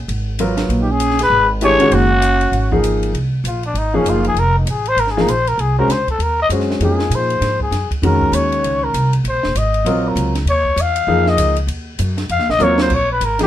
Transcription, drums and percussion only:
0.09 ride
0.39 hi-hat pedal, ride
0.57 snare, ride
0.70 ride
1.00 hi-hat pedal, ride
1.10 snare
1.19 snare, ride
1.61 hi-hat pedal, ride
1.80 ride
1.92 ride
2.22 hi-hat pedal, ride
2.41 ride
2.53 ride
2.71 kick
2.84 hi-hat pedal, ride
3.03 ride
3.15 ride
3.45 hi-hat pedal, ride
3.63 ride
3.75 ride
4.06 hi-hat pedal, ride
4.24 ride
4.37 ride
4.67 hi-hat pedal, ride
4.86 ride
4.98 ride
5.07 snare
5.17 snare
5.28 hi-hat pedal, ride
5.47 ride
5.59 ride
5.90 snare, hi-hat pedal, ride
6.08 kick, ride
6.20 ride
6.50 hi-hat pedal, ride
6.60 snare
6.70 snare
6.81 ride
6.99 snare
7.11 hi-hat pedal, ride
7.30 ride
7.42 snare, ride
7.60 kick
7.72 snare, hi-hat pedal, ride
7.91 kick, ride
8.03 ride
8.21 kick
8.33 hi-hat pedal, ride
8.52 ride
8.64 ride
8.94 hi-hat pedal, ride
9.13 ride
9.25 ride
9.43 snare
9.55 hi-hat pedal, ride
9.74 ride
9.86 ride
10.17 hi-hat pedal, ride
10.35 snare, ride
10.47 ride
10.65 kick
10.77 hi-hat pedal, ride
10.96 ride
11.26 snare
11.38 hi-hat pedal, ride
11.56 ride
11.68 ride
11.99 hi-hat pedal, ride
12.18 snare, ride
12.29 ride
12.39 snare
12.50 snare
12.60 hi-hat pedal
12.78 snare
12.90 kick, crash
13.21 hi-hat pedal, ride
13.39 snare, ride

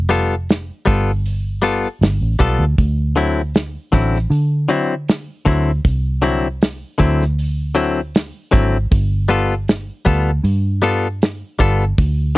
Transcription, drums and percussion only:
0.11 open hi-hat
0.49 snare, open hi-hat
0.87 kick, open hi-hat
1.26 open hi-hat
1.64 open hi-hat
2.02 snare, open hi-hat
2.40 kick, open hi-hat
2.78 kick, open hi-hat
3.17 open hi-hat
3.55 snare, open hi-hat
3.93 kick, open hi-hat
4.15 snare
4.31 open hi-hat
4.70 open hi-hat
5.08 snare, open hi-hat
5.46 kick, open hi-hat
5.85 kick, open hi-hat
6.23 open hi-hat
6.62 snare, open hi-hat
7.00 kick, open hi-hat
7.21 snare
7.39 open hi-hat
7.77 open hi-hat
8.15 snare, open hi-hat
8.53 kick, open hi-hat
8.92 kick, open hi-hat
9.30 open hi-hat
9.68 snare, open hi-hat
10.06 kick, open hi-hat
10.45 open hi-hat
10.84 open hi-hat
11.22 snare, open hi-hat
11.60 kick, open hi-hat
11.98 kick, open hi-hat

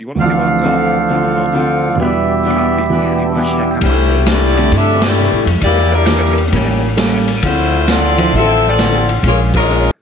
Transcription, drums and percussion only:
3.81 kick, ride
4.26 snare, hi-hat pedal, ride
4.57 ride
4.71 kick, ride
5.01 snare, ride
5.16 hi-hat pedal
5.47 ride
5.61 kick, ride
6.06 snare, hi-hat pedal, ride
6.38 ride
6.52 kick, ride
6.97 snare, hi-hat pedal, ride
7.27 ride
7.42 kick, ride
7.88 snare, hi-hat pedal, ride
8.18 ride
8.33 kick
8.79 snare, hi-hat pedal, ride
9.09 ride
9.23 kick, ride
9.54 kick, ride
9.69 hi-hat pedal

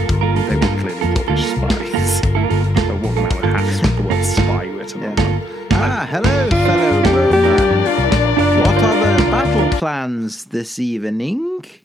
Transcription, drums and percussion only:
0.09 kick, closed hi-hat
0.36 open hi-hat
0.50 closed hi-hat
0.62 kick, snare, closed hi-hat
0.89 open hi-hat
1.02 closed hi-hat
1.16 kick, closed hi-hat
1.43 open hi-hat
1.56 closed hi-hat
1.70 kick, snare, closed hi-hat
1.97 open hi-hat
2.10 closed hi-hat
2.23 kick, closed hi-hat
2.50 open hi-hat
2.64 closed hi-hat
2.77 kick, snare, closed hi-hat
3.04 open hi-hat
3.17 closed hi-hat
3.31 kick, closed hi-hat
3.58 open hi-hat
3.71 closed hi-hat
3.84 kick, snare, closed hi-hat
4.11 open hi-hat
4.24 closed hi-hat
4.37 kick, snare, crash
5.17 kick, snare
5.71 kick, snare
6.24 kick, snare, crash
6.51 kick, crash
6.78 open hi-hat
6.93 closed hi-hat
7.05 kick, snare, closed hi-hat
7.31 open hi-hat
7.44 closed hi-hat
7.58 kick, closed hi-hat
7.86 open hi-hat
7.98 closed hi-hat
8.12 kick, snare, closed hi-hat
8.39 open hi-hat
8.52 closed hi-hat
8.65 kick, closed hi-hat
8.92 open hi-hat
9.06 closed hi-hat
9.18 kick, snare, closed hi-hat
9.45 open hi-hat
9.58 closed hi-hat
9.72 kick, closed hi-hat

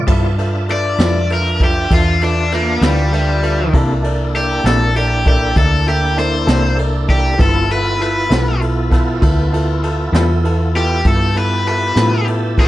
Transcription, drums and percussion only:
0.07 kick, crash
0.38 ride
0.69 ride
0.99 snare, ride
1.30 ride
1.60 kick, ride
1.91 kick, ride
2.21 ride
2.52 ride
2.82 snare, ride
3.13 ride
3.43 ride
3.74 kick, ride
4.04 ride
4.35 ride
4.66 snare, ride
4.96 ride
5.26 kick, ride
5.56 kick, ride
5.87 ride
6.18 snare, ride
6.48 snare, ride
6.79 ride
7.09 kick, ride
7.39 kick, ride
7.70 ride
8.01 ride
8.31 snare, ride
8.62 ride
8.91 kick, snare, ride
9.22 kick, ride
9.53 ride
9.83 ride
10.14 snare, ride
10.45 ride
10.75 ride
11.05 kick, ride
11.36 ride
11.66 ride
11.96 snare, ride
12.27 ride
12.58 kick, ride

